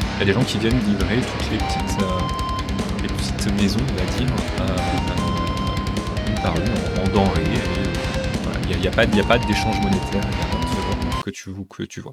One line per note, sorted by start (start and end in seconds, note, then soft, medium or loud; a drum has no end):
0.00 0.20 C1 medium
0.00 0.18 C2 medium
0.00 0.19 G2 loud
0.00 0.20 C3 loud
0.00 kick loud
0.00 china medium
0.20 0.30 C1 medium
0.20 0.28 C2 medium
0.20 0.29 G2 medium
0.30 0.40 C1 medium
0.30 0.39 C2 medium
0.30 0.39 G2 medium
0.40 0.50 G1 loud
0.40 0.49 G2 medium
0.40 0.50 D3 loud
0.40 snare loud
0.40 china medium
0.50 0.60 C1 medium
0.50 0.59 C2 medium
0.50 0.59 G2 medium
0.60 0.70 C1 medium
0.60 0.70 C2 medium
0.60 0.70 G2 medium
0.70 0.79 G#1 loud
0.70 0.80 G#2 medium
0.70 0.80 D#3 medium
0.70 kick loud
0.80 0.99 C1 medium
0.80 0.96 C2 medium
0.80 0.96 G2 medium
0.80 china medium
0.99 1.10 F1 loud
0.99 1.09 F2 loud
0.99 1.10 C3 loud
0.99 kick loud
1.10 1.47 C#1 loud
1.10 1.49 C#2 loud
1.10 1.49 G#2 loud
1.10 1.50 C#3 loud
1.21 snare medium
1.40 floor tom medium
1.49 1.59 G1 medium
1.49 1.59 G2 loud
1.49 1.60 D3 loud
1.60 1.79 C1 medium
1.60 1.78 C2 medium
1.60 1.78 G2 medium
1.60 1.79 C3 loud
1.60 1.79 G5 medium
1.60 kick medium
1.60 china medium
1.70 kick medium
1.80 1.99 C1 loud
1.80 1.89 C2 medium
1.80 1.89 G2 medium
1.80 1.99 A#5 medium
1.80 kick medium
1.90 1.97 C2 medium
1.90 1.98 G2 medium
1.90 kick medium
1.98 2.18 C1 medium
1.98 2.17 C2 medium
1.98 2.17 G2 medium
1.98 2.19 C6 medium
1.98 kick medium
1.98 snare loud
1.98 china medium
2.10 kick medium
2.19 2.38 E1 medium
2.19 2.29 C2 medium
2.19 2.28 G2 medium
2.19 2.58 C6 medium
2.19 kick medium
2.29 2.37 C2 medium
2.29 2.37 G2 medium
2.29 kick medium
2.38 2.58 C1 medium
2.38 2.56 C2 medium
2.38 2.57 G2 medium
2.38 kick medium
2.38 china medium
2.49 kick medium
2.58 2.78 C1 medium
2.58 2.68 C2 medium
2.58 2.68 G2 medium
2.58 kick medium
2.69 2.78 C2 medium
2.69 2.78 G2 medium
2.69 kick medium
2.79 2.98 A#1 medium
2.79 2.97 C2 medium
2.79 2.97 G2 medium
2.79 kick medium
2.79 snare loud
2.79 china medium
2.89 kick medium
2.99 3.18 G1 medium
2.99 3.09 C2 medium
2.99 3.09 G2 medium
2.99 kick medium
3.09 3.18 C2 medium
3.09 3.19 G2 medium
3.09 kick medium
3.19 3.37 C1 medium
3.19 3.37 C2 medium
3.19 3.37 G2 medium
3.19 kick medium
3.19 china medium
3.29 kick medium
3.39 3.58 C1 medium
3.39 3.48 C2 medium
3.39 3.48 G2 medium
3.39 kick medium
3.49 3.58 C2 medium
3.49 3.59 G2 medium
3.49 kick medium
3.58 3.77 C1 medium
3.58 3.77 C2 medium
3.58 3.77 G2 medium
3.58 kick medium
3.58 snare loud
3.58 china medium
3.69 kick medium
3.78 3.97 D#1 medium
3.78 3.88 C2 medium
3.78 3.87 G2 medium
3.78 kick medium
3.88 3.98 C2 medium
3.88 3.98 G2 medium
3.88 kick medium
3.98 4.17 E1 medium
3.98 4.17 E2 medium
3.98 4.17 B2 loud
3.98 4.17 E3 loud
3.98 kick medium
3.98 china medium
4.08 kick medium
4.18 4.37 E2 medium
4.18 4.27 E2 medium
4.18 4.27 B2 medium
4.18 kick medium
4.28 4.36 E2 medium
4.28 4.37 B2 medium
4.28 kick medium
4.37 4.57 E1 medium
4.37 4.56 E2 loud
4.37 4.56 B2 medium
4.37 4.57 E3 loud
4.37 kick medium
4.37 snare loud
4.37 china medium
4.48 kick medium
4.57 4.76 C#1 medium
4.57 4.67 E2 medium
4.57 4.67 B2 medium
4.57 kick medium
4.68 4.78 E2 medium
4.68 4.78 B2 medium
4.68 kick medium
4.78 4.96 C1 medium
4.78 4.96 C2 medium
4.78 4.96 G2 loud
4.78 4.97 C3 loud
4.78 4.97 G5 medium
4.78 kick loud
4.78 crash loud
4.78 china medium
4.88 kick medium
4.97 5.16 C1 medium
4.97 5.07 C2 medium
4.97 5.06 G2 medium
4.97 5.17 A#5 medium
4.97 kick medium
5.08 5.17 C2 medium
5.08 5.17 G2 medium
5.08 kick medium
5.18 5.36 C1 medium
5.18 5.35 C2 medium
5.18 5.35 G2 medium
5.18 5.35 C6 medium
5.18 kick medium
5.18 snare loud
5.18 china medium
5.28 kick medium
5.36 5.56 E1 medium
5.36 5.47 C2 medium
5.36 5.47 G2 medium
5.36 5.75 C6 medium
5.36 kick medium
5.47 5.57 C2 medium
5.47 5.57 G2 medium
5.47 kick medium
5.57 5.76 C1 loud
5.57 5.75 C2 medium
5.57 5.75 G2 medium
5.57 kick medium
5.57 china medium
5.67 kick medium
5.77 5.96 C1 medium
5.77 5.86 C2 medium
5.77 5.86 G2 medium
5.77 kick medium
5.87 5.96 C2 medium
5.87 5.97 G2 medium
5.87 kick medium
5.96 6.16 A#1 medium
5.96 6.15 C2 medium
5.96 6.15 G2 medium
5.96 kick medium
5.96 snare loud
5.96 china medium
6.07 kick medium
6.17 6.35 G1 medium
6.17 6.27 C2 medium
6.17 6.26 G2 medium
6.17 6.36 D#5 loud
6.17 kick medium
6.27 6.36 C2 medium
6.27 6.37 G2 medium
6.27 kick medium
6.36 6.55 C1 medium
6.36 6.54 C2 medium
6.36 6.55 G2 medium
6.36 6.57 G5 medium
6.36 kick medium
6.36 china medium
6.46 kick medium
6.56 6.75 C1 loud
6.56 6.66 C2 medium
6.56 6.66 G2 medium
6.56 6.76 C5 loud
6.56 kick medium
6.66 6.75 C2 medium
6.66 6.75 G2 medium
6.66 kick medium
6.76 6.95 C1 medium
6.76 6.94 C2 medium
6.76 6.94 G2 medium
6.76 7.34 A#4 medium
6.76 kick medium
6.76 snare loud
6.76 china medium
6.86 kick medium
6.95 7.15 F1 medium
6.95 7.04 C2 medium
6.95 7.04 G2 medium
6.95 kick medium
7.05 7.15 C2 medium
7.05 7.14 G2 medium
7.05 kick medium
7.15 7.35 G1 medium
7.15 7.34 G2 medium
7.15 7.34 D3 loud
7.15 7.34 G3 loud
7.15 kick medium
7.15 china medium
7.26 kick medium
7.35 7.44 G2 medium
7.35 7.54 G2 medium
7.35 7.44 D3 medium
7.35 7.53 C5 medium
7.35 kick medium
7.46 7.55 G2 medium
7.46 7.55 D3 medium
7.46 kick medium
7.55 7.74 F1 medium
7.55 7.74 F2 loud
7.55 7.74 C3 medium
7.55 7.74 F3 loud
7.55 8.32 C5 medium
7.55 kick medium
7.55 snare loud
7.55 china medium
7.65 kick medium
7.75 7.94 F1 medium
7.75 7.84 F2 medium
7.75 7.83 C3 medium
7.75 kick medium
7.85 7.94 F2 medium
7.85 7.95 C3 medium
7.85 kick medium
7.95 8.14 C1 medium
7.95 8.13 C2 medium
7.95 8.14 G2 loud
7.95 8.14 C3 loud
7.95 kick medium
7.95 crash medium
7.95 china medium
8.04 kick medium
8.14 8.33 C1 medium
8.14 8.23 C2 medium
8.14 8.23 G2 medium
8.14 kick medium
8.24 8.33 C2 medium
8.24 8.33 G2 medium
8.24 kick medium
8.34 8.53 C1 medium
8.34 8.52 C2 medium
8.34 8.52 G2 medium
8.34 kick medium
8.34 snare loud
8.34 china medium
8.44 kick medium
8.54 8.72 E1 medium
8.54 8.63 C2 medium
8.54 8.63 G2 medium
8.54 kick medium
8.63 8.73 C2 medium
8.63 8.73 G2 medium
8.63 kick medium
8.73 8.92 C1 medium
8.73 8.92 C2 medium
8.73 8.92 G2 medium
8.73 kick medium
8.73 china medium
8.83 kick medium
8.93 9.12 C1 loud
8.93 9.03 C2 medium
8.93 9.02 G2 medium
8.93 kick medium
9.03 9.11 C2 medium
9.03 9.12 G2 medium
9.03 kick medium
9.12 9.32 A#1 medium
9.12 9.31 C2 medium
9.12 9.31 G2 medium
9.12 9.52 A#5 loud
9.12 kick medium
9.12 snare loud
9.12 china medium
9.23 kick medium
9.33 9.52 G1 medium
9.33 9.42 C2 medium
9.33 9.41 G2 medium
9.33 kick medium
9.42 9.52 C2 medium
9.42 9.52 G2 medium
9.42 kick medium
9.52 9.72 C1 medium
9.52 9.71 C2 medium
9.52 9.71 G2 medium
9.52 9.92 G5 medium
9.52 kick loud
9.52 china medium
9.63 kick medium
9.73 9.92 C1 medium
9.73 9.82 C2 medium
9.73 9.81 G2 medium
9.73 kick medium
9.83 9.92 C2 medium
9.83 9.92 G2 medium
9.83 kick medium
9.92 10.12 C1 loud
9.92 10.11 C2 medium
9.92 10.11 G2 medium
9.92 10.50 A#5 medium
9.92 kick medium
9.92 snare loud
9.92 china medium
10.03 kick medium
10.12 10.32 C#1 medium
10.12 10.22 C2 medium
10.12 10.21 G2 medium
10.12 kick medium
10.22 10.32 C2 medium
10.22 10.32 G2 medium
10.22 kick medium
10.32 10.51 E1 loud
10.32 10.51 E2 medium
10.32 10.51 B2 medium
10.32 10.52 E3 medium
10.32 kick medium
10.32 china medium
10.42 kick medium
10.52 10.71 E2 loud
10.52 10.61 E2 medium
10.52 10.60 B2 medium
10.52 10.91 B5 loud
10.52 kick medium
10.62 10.70 E2 medium
10.62 10.70 B2 medium
10.62 kick medium
10.71 10.91 E1 medium
10.71 10.90 E2 loud
10.71 10.90 B2 loud
10.71 10.91 E3 loud
10.71 kick medium
10.71 snare loud
10.71 china medium
10.82 kick medium
10.92 11.11 E1 medium
10.92 11.00 E2 medium
10.92 11.00 B2 medium
10.92 kick medium
11.01 11.11 E2 medium
11.01 11.11 B2 medium
11.01 kick medium
11.11 11.22 C1 medium
11.11 11.22 C2 medium
11.11 11.22 G2 loud
11.11 11.22 C3 medium
11.11 11.21 C6 medium
11.11 kick medium
11.11 crash loud
11.11 china medium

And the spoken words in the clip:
Il y a des gens qui viennent livrer toutes les petites, euh, les petites maisons, on va dire, euh, une par une, en, en denrées. Et euh, voilà, il n'y a, y a pas, y a pas d'échange monétaire, il n'y a rien de ce genre que tu, que tu vois.